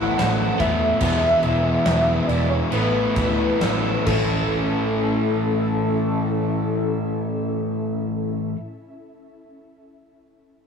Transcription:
0.00 0.57 A2 loud
0.00 0.18 E3 medium
0.00 0.60 E3 loud
0.00 2.07 E3 medium
0.00 0.17 A3 medium
0.00 0.18 A3 medium
0.00 0.57 A3 loud
0.00 0.19 B3 medium
0.00 0.20 E4 medium
0.00 1.43 E4 medium
0.00 0.17 A4 medium
0.00 0.20 A4 medium
0.00 0.98 B4 medium
0.00 4.02 E5 medium
0.00 0.61 F#5 loud
0.00 0.98 A5 medium
0.00 4.02 E6 medium
0.17 0.50 A1 loud
0.17 0.98 A2 medium
0.17 0.58 E3 medium
0.17 0.58 A3 medium
0.17 0.59 B3 medium
0.17 0.60 E4 medium
0.17 0.61 A4 medium
0.17 snare loud
0.17 crash medium
0.58 0.91 E2 medium
0.58 1.00 A2 medium
0.58 0.81 E3 medium
0.58 0.80 A3 medium
0.58 0.81 B3 medium
0.58 0.81 E4 medium
0.58 2.28 E5 loud
0.58 kick loud
0.58 crash medium
0.62 1.00 A4 medium
0.81 muted overdriven electric guitar stroke medium
1.00 1.33 E1 loud
1.00 1.84 E2 medium
1.00 1.84 B2 loud
1.00 1.64 E3 medium
1.00 1.63 G#3 loud
1.00 1.62 B3 loud
1.00 1.62 E4 loud
1.00 1.44 G#4 loud
1.00 2.71 B4 medium
1.00 2.71 G#5 medium
1.00 kick loud
1.00 crash medium
1.42 1.75 E1 loud
1.42 1.84 G#3 medium
1.42 1.64 B3 medium
1.42 1.63 E4 loud
1.42 1.62 G#4 medium
1.42 crash medium
1.63 1.85 E3 medium
1.63 1.86 G#3 medium
1.63 1.86 B3 medium
1.63 1.87 E4 medium
1.63 1.86 G#4 medium
1.85 2.17 E1 medium
1.85 2.69 E2 loud
1.85 2.69 B2 loud
1.85 2.27 E3 loud
1.85 2.29 G#3 loud
1.85 2.29 B3 loud
1.85 2.30 E4 loud
1.85 2.29 G#4 loud
1.85 snare loud
1.85 crash medium
2.27 2.60 E1 medium
2.27 2.50 E3 medium
2.27 2.50 G#3 medium
2.27 2.50 B3 medium
2.27 2.48 G#4 medium
2.27 2.51 D5 medium
2.27 crash medium
2.31 2.50 E4 medium
2.49 2.71 B3 medium
2.49 2.70 E4 medium
2.49 2.69 G#4 medium
2.49 2.74 C#5 medium
2.49 muted overdriven electric guitar stroke soft
2.72 3.05 A1 loud
2.72 3.39 A2 loud
2.72 3.15 E3 medium
2.72 2.96 A3 loud
2.72 2.95 B3 loud
2.72 2.94 E4 loud
2.72 2.92 A4 loud
2.72 4.05 B4 medium
2.72 4.06 B4 medium
2.72 4.05 A5 medium
2.72 crash medium
2.93 3.16 A3 medium
2.93 3.17 B3 medium
2.93 3.18 E4 medium
2.93 3.17 A4 medium
3.16 3.50 D2 medium
3.16 3.59 E3 medium
3.16 3.39 A3 loud
3.16 3.38 B3 medium
3.16 3.36 E4 medium
3.16 3.37 A4 medium
3.16 kick loud
3.16 crash medium
3.38 3.60 A3 medium
3.38 3.60 B3 medium
3.38 3.61 E4 medium
3.38 3.61 A4 medium
3.59 3.94 A1 loud
3.59 4.05 A2 medium
3.59 4.06 E3 medium
3.59 4.06 A3 medium
3.59 4.06 B3 medium
3.59 4.07 E4 medium
3.59 4.07 A4 loud
3.59 snare loud
3.59 crash medium
4.06 8.51 A1 loud
4.06 8.53 A2 medium
4.06 8.54 E3 loud
4.06 8.55 A3 loud
4.06 8.49 C#4 medium
4.06 8.56 C#4 loud
4.06 8.50 E4 medium
4.06 8.50 A4 medium
4.06 8.49 E5 medium
4.06 kick loud
4.06 crash loud
4.10 8.57 E4 loud
4.10 8.57 A4 loud

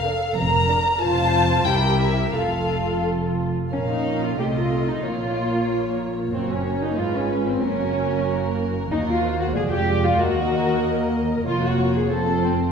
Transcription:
0.00 0.24 F1 medium
0.00 0.24 F2 medium
0.00 0.36 F5 medium
0.05 0.29 D4 medium
0.05 0.38 A4 medium
0.05 0.29 A#4 medium
0.37 0.88 F1 medium
0.37 0.88 F2 medium
0.37 1.02 A#4 medium
0.37 1.00 A#5 medium
0.69 0.93 D4 medium
0.69 0.94 A#4 medium
1.01 1.63 F1 medium
1.01 1.63 F2 medium
1.01 1.63 F4 medium
1.01 1.67 F4 medium
1.01 1.63 C5 medium
1.01 1.65 A5 loud
1.66 2.34 C2 medium
1.66 2.35 E4 medium
1.66 2.33 G4 medium
1.66 2.33 A#4 medium
1.66 2.00 G5 medium
1.99 2.33 E5 medium
2.33 3.49 F1 medium
2.33 3.49 F2 soft
2.33 3.49 F4 medium
2.33 3.36 A4 medium
2.33 3.51 A4 medium
2.33 3.03 F5 medium
3.71 4.33 A#1 medium
3.71 4.34 A#2 soft
3.71 4.34 C#4 soft
3.71 3.79 C#4 medium
3.71 4.33 A#4 soft
3.71 4.33 F5 medium
3.89 4.21 D#4 medium
4.22 4.38 F4 medium
4.37 5.03 C2 medium
4.37 5.03 C3 medium
4.37 5.03 A3 soft
4.37 4.45 G4 medium
4.37 5.03 A4 soft
4.37 5.03 D#5 soft
4.54 4.86 F4 medium
4.88 5.03 D#4 medium
5.03 6.30 A#1 medium
5.03 6.30 A#2 medium
5.03 6.30 A#3 medium
5.03 6.30 F4 medium
5.03 6.01 F4 medium
5.03 6.32 C#5 medium
6.32 6.96 F#1 medium
6.32 6.96 F#2 soft
6.32 6.96 A#3 soft
6.32 6.48 C4 medium
6.32 6.98 F#4 soft
6.32 6.97 C#5 soft
6.50 6.82 C#4 medium
6.82 6.98 D#4 medium
6.97 7.61 G#1 soft
6.97 7.61 G#2 medium
6.97 7.63 G#3 soft
6.97 7.61 F4 soft
6.97 7.14 F4 medium
6.97 7.63 B4 soft
7.14 7.46 C#4 medium
7.47 7.63 C4 medium
7.62 8.88 F#1 medium
7.62 8.88 F#2 soft
7.62 8.89 A#3 medium
7.62 8.59 C#4 medium
7.62 8.89 F#4 medium
7.62 8.88 A#4 medium
8.90 9.55 D#2 medium
8.90 9.53 A#3 medium
8.90 8.97 D#4 medium
8.90 9.53 F#4 medium
8.90 9.22 A#4 medium
9.08 9.39 F4 medium
9.24 9.55 C5 medium
9.40 9.46 F#4 medium
9.54 10.19 F1 medium
9.54 10.18 F2 medium
9.54 10.19 G#3 medium
9.54 10.19 F4 medium
9.54 9.62 G#4 medium
9.54 10.19 D5 medium
9.71 10.03 G4 medium
10.05 10.20 F4 medium
10.18 11.43 D#2 medium
10.18 11.45 A#3 medium
10.18 11.14 F#4 medium
10.18 11.43 A#4 medium
10.18 11.46 D#5 medium
11.46 12.71 F1 medium
11.46 12.71 F2 medium
11.46 12.10 A#3 medium
11.46 12.10 F4 medium
11.46 11.61 F4 medium
11.46 12.10 C#5 medium
11.63 11.95 F#4 medium
11.95 12.11 G#4 medium
12.11 12.71 C4 soft
12.11 12.71 F4 soft
12.11 12.43 A4 medium
12.11 12.71 C5 soft
12.43 12.71 C4 medium

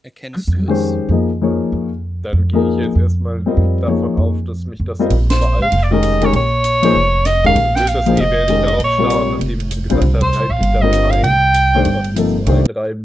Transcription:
0.47 0.97 F2 medium
0.68 1.08 D#3 medium
0.68 1.08 G#3 medium
0.68 1.08 C#4 medium
0.68 1.09 G4 soft
0.68 1.09 C5 medium
1.09 1.58 F2 medium
1.09 1.28 F3 soft
1.09 1.28 A#3 soft
1.09 1.29 D#4 soft
1.09 1.29 G#4 soft
1.13 1.29 D#5 medium
1.42 1.88 F3 medium
1.42 1.88 A#3 soft
1.42 1.88 D#4 soft
1.42 1.88 G#4 soft
1.42 1.89 C#5 medium
1.72 2.21 F2 medium
2.33 2.82 F2 medium
2.53 2.93 F3 medium
2.53 2.93 A#3 medium
2.53 2.94 D#4 medium
2.53 2.94 G#4 medium
2.53 2.94 A#4 medium
2.95 3.44 F2 medium
3.46 3.86 G3 soft
3.46 3.85 C4 soft
3.46 3.86 F4 soft
3.46 3.86 A#4 soft
3.46 3.86 D#5 medium
3.57 4.06 F2 medium
3.88 4.34 F3 soft
3.88 4.34 A#3 soft
3.88 4.34 D#4 soft
3.88 4.35 G#4 soft
3.88 4.35 C#5 medium
4.17 4.67 F2 medium
4.80 5.08 F2 medium
4.99 5.11 G3 medium
4.99 5.11 C4 medium
4.99 5.11 F4 medium
4.99 5.11 A#4 medium
4.99 5.11 D#5 medium
5.10 5.57 A#1 medium
5.10 ride soft
5.30 5.59 C5 medium
5.30 snare medium
5.30 ride medium
5.41 hi-hat pedal medium
5.59 5.70 G#1 medium
5.59 5.85 F5 medium
5.72 6.30 F1 medium
5.72 ride soft
5.83 5.94 D5 medium
5.91 6.20 D#3 medium
5.91 6.20 G#3 medium
5.91 6.20 C#4 medium
5.91 6.21 G4 soft
5.91 6.21 A#4 medium
5.91 6.27 D#5 medium
6.03 hi-hat pedal soft
6.03 ride medium
6.21 6.32 D#3 medium
6.21 6.32 G#3 medium
6.21 6.32 C#4 medium
6.21 6.32 G4 medium
6.21 6.33 A#4 medium
6.21 ride soft
6.25 6.35 C#5 medium
6.33 6.92 A#1 medium
6.33 7.27 C#5 medium
6.33 ride medium
6.64 hi-hat pedal medium
6.64 ride medium
6.82 6.93 F3 medium
6.82 6.94 A#3 medium
6.82 6.94 D#4 medium
6.82 6.94 G#4 medium
6.82 6.94 C5 medium
6.82 ride medium
6.94 7.52 F1 medium
7.25 7.45 D#5 medium
7.25 snare soft
7.25 hi-hat pedal medium
7.25 ride medium
7.44 7.55 D#3 medium
7.44 7.55 G#3 medium
7.44 7.55 C#4 medium
7.44 7.55 G4 medium
7.44 7.56 A#4 medium
7.44 7.77 F5 loud
7.44 kick medium
7.44 ride soft
7.55 8.14 A#1 medium
7.55 ride medium
7.75 7.90 G5 medium
7.75 snare soft
7.87 8.22 F5 medium
7.87 hi-hat pedal medium
7.87 ride medium
8.06 8.16 F3 medium
8.06 8.16 A#3 medium
8.06 8.17 D#4 soft
8.06 8.17 G#4 medium
8.06 8.17 C5 medium
8.06 ride soft
8.17 8.76 F1 medium
8.17 8.80 D#5 medium
8.17 ride medium
8.48 8.66 D#3 soft
8.48 8.66 G#3 soft
8.48 8.66 C#4 soft
8.48 8.67 G4 soft
8.48 8.67 A#4 medium
8.48 hi-hat pedal medium
8.48 ride medium
8.68 ride soft
8.79 9.37 A#1 medium
8.79 ride soft
8.84 9.39 C#5 medium
8.98 9.38 C3 medium
8.98 9.38 G3 medium
8.98 9.38 F4 medium
8.98 9.38 A#4 medium
8.98 9.39 C#5 medium
9.10 hi-hat pedal soft
9.10 ride medium
9.39 9.86 F1 medium
9.39 ride medium
9.60 ride soft
9.71 hi-hat pedal medium
9.71 ride medium
9.90 10.00 A#1 medium
9.90 10.00 D3 medium
9.90 10.00 G3 medium
9.90 10.01 C4 medium
9.90 10.01 F4 medium
9.90 10.01 C5 medium
9.90 ride soft
10.01 10.48 C2 medium
10.01 ride soft
10.21 10.53 C5 medium
10.21 kick medium
10.21 ride medium
10.32 hi-hat pedal medium
10.49 10.60 A#1 medium
10.49 10.83 F5 medium
10.61 11.20 G1 medium
10.61 ride soft
10.82 11.22 D3 medium
10.82 11.22 G3 medium
10.82 11.22 C4 medium
10.82 11.22 F4 medium
10.82 11.23 A#4 medium
10.82 11.12 D#5 medium
10.93 hi-hat pedal medium
10.93 ride medium
11.10 11.23 F5 medium
11.10 ride soft
11.23 11.82 C2 medium
11.23 12.12 G5 loud
11.23 ride soft
11.54 hi-hat pedal medium
11.54 ride medium
11.75 11.85 D#3 medium
11.75 11.85 A3 medium
11.75 11.85 D4 medium
11.75 11.85 G4 medium
11.75 11.85 C5 medium
11.85 12.44 G1 medium
11.85 ride medium
12.04 ride soft
12.16 12.34 C3 medium
12.16 12.34 F3 soft
12.16 12.34 A#3 soft
12.16 12.34 D#4 soft
12.16 12.35 A4 medium
12.16 hi-hat pedal medium
12.16 ride medium
12.46 12.67 C2 medium
12.46 12.67 D#3 medium
12.46 12.67 A3 medium
12.46 12.67 D4 medium
12.46 12.67 G4 medium
12.46 12.67 C5 medium
12.46 ride medium

